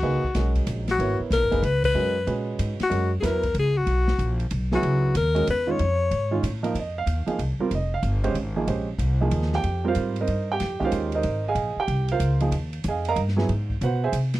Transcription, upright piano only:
0.03 0.22 A#3 medium
0.03 0.22 D#4 medium
0.03 0.22 G#4 medium
0.03 0.22 B4 medium
0.35 0.84 G#3 medium
0.35 0.84 C#4 medium
0.35 0.84 F#4 medium
0.35 0.84 A#4 medium
0.99 1.48 B3 medium
0.99 1.48 E4 medium
0.99 1.48 A#4 medium
0.99 1.48 C#5 medium
1.51 1.62 A#3 medium
1.51 1.62 D#4 medium
1.51 1.62 G#4 medium
1.51 1.62 B4 medium
1.95 2.14 G#3 medium
1.95 2.14 C#4 medium
1.95 2.14 F#4 medium
1.95 2.14 A#4 medium
2.27 2.76 G#3 medium
2.27 2.76 C#4 medium
2.27 2.76 F#4 medium
2.27 2.76 B4 medium
2.90 3.09 G#3 medium
2.90 3.09 C#4 medium
2.90 3.09 F#4 medium
2.90 3.09 A#4 medium
3.22 3.41 F#3 medium
3.22 3.41 B3 medium
3.22 3.41 E4 medium
3.22 3.42 B4 medium
4.73 5.13 F#3 medium
4.73 5.13 B3 medium
4.73 5.13 E4 medium
4.73 5.13 G#4 medium
5.35 5.46 G#3 medium
5.35 5.46 C#4 medium
5.35 5.46 F#4 medium
5.35 5.46 A#4 medium
5.67 5.78 D#3 medium
5.67 5.78 G#3 medium
5.67 5.78 C#4 medium
5.67 5.78 F4 medium
6.31 6.42 D#3 medium
6.31 6.42 G#3 medium
6.31 6.42 C#4 medium
6.31 6.42 F4 medium
6.63 6.74 F3 medium
6.63 6.74 A#3 medium
6.63 6.74 D#4 medium
6.63 6.74 A#4 medium
6.79 6.97 D#5 medium
6.98 7.38 F5 medium
7.26 7.37 F3 medium
7.26 7.38 A#3 medium
7.26 7.38 D#4 medium
7.26 7.38 G#4 medium
7.60 7.70 G3 medium
7.60 7.70 C4 medium
7.60 7.70 F4 medium
7.60 7.70 A#4 medium
7.75 7.93 D#5 medium
7.94 8.34 F5 medium
8.24 8.34 G#3 medium
8.24 8.34 C#4 medium
8.24 8.35 G4 medium
8.24 8.34 C5 medium
8.56 8.66 F3 medium
8.56 8.67 A#3 medium
8.56 8.67 D#4 medium
8.56 8.66 G#4 medium
8.67 8.86 G#3 medium
8.67 8.86 C#4 medium
8.67 8.86 G4 medium
8.67 8.86 C5 medium
9.21 9.62 F3 medium
9.21 9.62 A#3 medium
9.21 9.62 D#4 medium
9.21 9.62 G#4 medium
9.55 9.83 G4 medium
9.55 9.84 G5 medium
9.84 10.26 G3 medium
9.84 10.26 C4 medium
9.84 9.87 F4 medium
9.84 10.16 F4 medium
9.84 9.87 A#4 medium
9.84 10.16 F5 medium
9.88 10.16 A#4 medium
9.88 10.16 C5 medium
10.21 10.49 D#4 medium
10.21 10.49 A#4 medium
10.21 10.49 C5 medium
10.21 10.49 D#5 medium
10.52 10.79 G4 medium
10.52 10.80 G5 medium
10.80 11.22 D#3 medium
10.80 11.21 G#3 medium
10.80 11.22 C#4 medium
10.80 11.22 G4 medium
10.84 11.12 F4 medium
10.84 11.13 A#4 medium
10.84 11.13 C5 medium
10.84 11.13 F5 medium
11.15 11.44 D#4 medium
11.15 11.44 A#4 medium
11.15 11.44 C5 medium
11.15 11.44 D#5 medium
11.48 11.77 G#4 medium
11.48 11.77 D#5 medium
11.48 11.77 F5 medium
11.48 11.77 G#5 loud
11.80 12.08 G4 medium
11.80 12.08 G5 medium
12.12 12.41 F4 medium
12.12 12.40 A#4 medium
12.12 12.40 C5 medium
12.12 12.40 F5 medium
12.41 12.51 F3 medium
12.41 12.52 A#3 medium
12.41 12.52 D#4 medium
12.41 12.52 G#4 medium
12.88 13.07 G#4 medium
12.88 13.07 D#5 medium
12.88 13.07 F5 medium
12.88 13.07 G#5 medium
13.09 13.18 A#4 medium
13.09 13.18 D#5 medium
13.09 13.18 F5 medium
13.09 13.18 A#5 loud
13.36 13.47 F#3 medium
13.36 13.48 B3 medium
13.36 13.48 E4 medium
13.36 13.48 G#4 medium
13.83 14.03 F#4 medium
13.83 14.03 B4 medium
13.83 14.03 C5 medium
13.83 14.02 F#5 medium
14.04 14.14 G#4 medium
14.04 14.14 C5 medium
14.04 14.14 E5 medium
14.04 14.14 G#5 medium

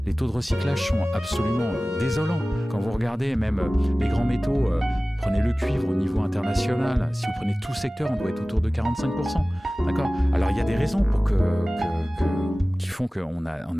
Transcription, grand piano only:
0.50 0.74 G#3 medium
0.50 0.74 F4 medium
0.50 0.75 F#4 medium
0.50 0.75 C#5 medium
1.31 1.55 G#3 medium
1.31 1.55 F4 medium
1.31 1.56 F#4 soft
1.31 1.56 G#4 medium
1.72 1.96 G#3 soft
1.72 1.96 F4 soft
1.72 1.97 F#4 soft
1.72 1.97 C#5 medium
2.39 2.91 A#3 medium
2.39 2.91 D4 medium
2.39 2.92 G#4 soft
2.39 2.92 A#4 medium
3.60 4.92 F#3 soft
3.60 4.92 G#3 soft
3.60 4.92 C#4 soft
3.60 4.92 F4 soft
4.01 4.39 F5 medium
4.43 4.79 D#5 medium
4.81 5.19 F#5 medium
5.23 5.60 E5 medium
5.62 6.53 B3 soft
5.62 6.53 C#4 soft
5.62 6.53 F#4 medium
5.62 6.53 G4 soft
5.62 6.00 D#5 medium
6.43 6.80 F5 medium
6.56 6.87 A#3 soft
6.56 6.87 B3 soft
6.56 6.87 F#4 medium
6.84 7.21 D#5 medium
7.23 7.61 F#5 medium
7.65 8.02 F5 medium
8.05 8.42 D#5 medium
8.19 8.49 G#3 soft
8.19 8.49 B3 soft
8.19 8.49 D#4 medium
8.85 9.22 A#5 medium
8.98 9.28 G#3 soft
8.98 9.28 B3 soft
8.98 9.29 D4 medium
9.26 9.63 G#5 medium
9.65 10.02 A#5 medium
9.78 10.55 F#3 soft
9.78 10.55 C#4 soft
9.78 10.56 F4 medium
10.05 10.42 G#5 medium
10.46 10.83 G#5 medium
10.59 11.22 G#3 soft
10.59 11.22 A#3 soft
10.59 11.23 E4 medium
11.39 12.02 G#3 medium
11.39 12.03 B3 soft
11.39 12.03 D#4 medium
11.66 11.80 F5 medium
11.82 12.43 G#5 medium
12.20 12.50 F#3 medium
12.20 12.51 G#3 soft
12.20 12.51 C#4 soft
12.20 12.51 D4 medium

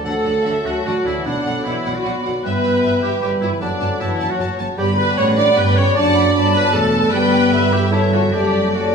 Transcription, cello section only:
0.04 0.12 D3 soft
0.25 0.33 D3 soft
0.45 0.53 D3 soft
0.65 0.73 D3 soft
0.86 0.94 D3 soft
1.05 1.13 D3 soft
1.26 1.34 B2 soft
1.44 1.52 B2 soft
1.65 1.73 B2 soft
1.85 1.93 B2 soft
2.06 2.14 B2 soft
2.25 2.33 B2 soft
2.45 2.53 G2 medium
2.65 2.73 G2 soft
2.83 2.91 G2 soft
3.03 3.11 G2 soft
3.22 3.30 G2 medium
3.42 3.50 G2 medium
3.62 3.70 F#2 medium
3.81 3.89 F#2 soft
4.01 4.09 F#2 medium
4.20 4.28 F#2 medium
4.39 4.47 F#2 medium
4.59 4.67 F#2 medium
4.78 5.15 G2 medium
5.17 5.56 A2 medium
5.57 5.95 G2 medium
5.96 6.34 F#2 medium
6.35 6.73 G2 medium
6.74 7.12 E2 medium
7.13 8.30 G2 medium
8.34 8.95 F#2 medium

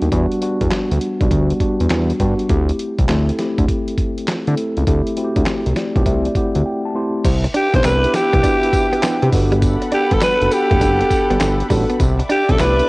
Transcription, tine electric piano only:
0.00 0.12 G3 medium
0.00 0.12 B3 medium
0.00 0.13 D4 medium
0.00 0.13 F#4 medium
0.12 0.39 G3 medium
0.12 0.39 B3 medium
0.12 0.39 D4 medium
0.12 0.39 F#4 loud
0.41 1.06 G3 medium
0.41 1.06 B3 medium
0.41 1.06 D4 medium
0.41 1.07 F#4 loud
1.21 1.56 G3 medium
1.21 1.56 B3 medium
1.21 1.56 D4 medium
1.21 1.56 F#4 loud
1.60 2.14 G3 medium
1.60 2.14 B3 medium
1.60 2.14 D4 medium
1.60 2.14 F#4 medium
2.20 2.46 G3 medium
2.20 2.47 B3 medium
2.20 2.47 D4 medium
2.20 2.47 F#4 loud
2.49 3.03 A3 medium
2.49 3.03 C4 medium
2.49 3.03 E4 medium
2.49 3.03 G4 loud
3.09 3.36 A3 medium
3.09 3.36 C4 medium
3.09 3.36 E4 medium
3.09 3.36 A4 medium
3.38 4.27 A3 medium
3.38 4.27 C4 medium
3.38 4.28 E4 medium
3.38 4.28 G4 medium
4.47 4.83 A3 medium
4.47 4.83 C4 medium
4.47 4.83 E4 medium
4.47 4.83 A4 loud
4.87 5.14 A3 medium
4.87 5.14 C4 medium
4.87 5.14 E4 medium
4.87 5.14 G4 loud
5.17 5.81 A3 medium
5.17 5.81 C4 medium
5.17 5.82 E4 medium
5.17 5.26 F#4 medium
5.24 5.85 G4 loud
5.77 6.04 D5 medium
5.96 6.31 A3 loud
5.96 6.31 C4 medium
5.96 6.31 E4 medium
5.96 6.32 G4 loud
6.06 6.24 E5 medium
6.26 6.35 D5 medium
6.36 6.89 A3 medium
6.36 6.89 C4 medium
6.36 6.89 E4 medium
6.36 6.90 G4 medium
6.36 6.64 F#5 medium
6.66 6.84 G5 medium
6.85 6.95 A5 medium
6.95 7.22 A3 medium
6.95 7.22 C4 medium
6.95 7.22 E4 medium
6.95 7.22 G4 medium
6.95 7.23 C6 medium
7.74 7.98 B3 medium
7.74 7.98 D4 medium
7.74 7.98 E4 medium
7.74 7.98 G4 medium
8.04 8.39 B3 medium
8.04 8.39 D4 medium
8.04 8.39 E4 medium
8.04 8.40 G4 medium
8.43 8.60 B3 medium
8.43 8.60 D4 medium
8.43 8.61 E4 medium
8.43 8.61 F#4 medium
8.63 8.98 B3 medium
8.63 8.99 D4 medium
8.63 8.99 E4 medium
8.63 8.99 G4 medium
9.03 9.32 B3 medium
9.03 9.32 D4 medium
9.03 9.33 E4 medium
9.03 9.33 G4 loud
9.33 10.22 B3 loud
9.33 10.22 D4 medium
9.33 10.22 F#4 medium
9.33 10.22 A4 loud
10.41 10.77 B3 medium
10.41 10.77 D4 medium
10.41 10.77 F#4 medium
10.41 10.77 A4 loud
10.81 11.61 B3 medium
10.81 11.61 D4 medium
10.81 11.62 A4 loud
10.81 11.62 F#5 medium
11.70 12.00 B3 medium
11.70 12.00 D4 medium
11.70 12.00 F#4 medium
11.70 12.01 A4 loud
12.49 12.73 B3 medium
12.49 12.73 D4 medium
12.49 12.74 E4 medium
12.49 12.74 G4 medium
12.79 12.89 B3 medium
12.79 12.89 D4 medium
12.79 12.89 E4 medium
12.79 12.89 A4 medium

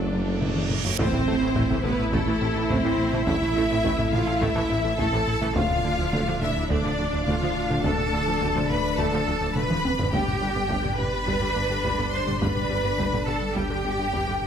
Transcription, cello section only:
0.00 0.74 F#2 medium
0.99 1.80 C4 loud
1.84 2.12 B3 loud
2.13 2.69 A3 loud
2.70 3.26 C4 loud
3.27 4.11 E4 loud
4.13 4.41 F4 loud
4.42 4.99 E4 loud
4.99 5.55 A4 loud
5.56 6.41 F4 loud
6.41 6.70 E4 loud
6.70 7.27 D4 loud
7.27 7.84 F4 loud
7.84 8.68 A4 loud
8.70 8.99 B4 loud
8.99 9.56 A4 loud
9.55 10.11 B4 loud
10.12 10.96 G4 loud
10.98 12.10 B4 loud
12.12 12.40 C5 loud
12.41 13.25 B4 loud
13.27 13.55 A4 medium
13.55 14.47 G4 loud

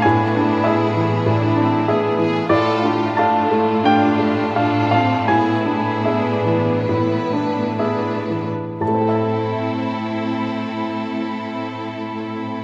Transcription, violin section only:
0.04 1.25 E4 soft
0.04 1.87 G#4 soft
1.27 1.87 E4 soft
1.89 2.17 G#4 soft
2.18 2.49 G#4 medium
2.51 3.17 F4 soft
2.51 2.84 A4 medium
2.85 3.19 G4 soft
3.19 3.84 F4 soft
3.85 4.54 D4 soft
3.85 4.19 F4 soft
4.20 4.55 G4 soft
4.55 5.27 D4 soft
4.55 5.29 A4 soft
5.29 6.87 E4 soft
5.29 5.64 G#4 soft
5.66 6.86 G#4 soft
6.88 7.32 E4 soft
6.88 7.79 B4 soft
7.34 7.80 D4 soft
7.80 8.50 E4 soft
7.80 8.48 B4 soft
8.82 12.64 E4 soft
8.82 12.64 A4 soft

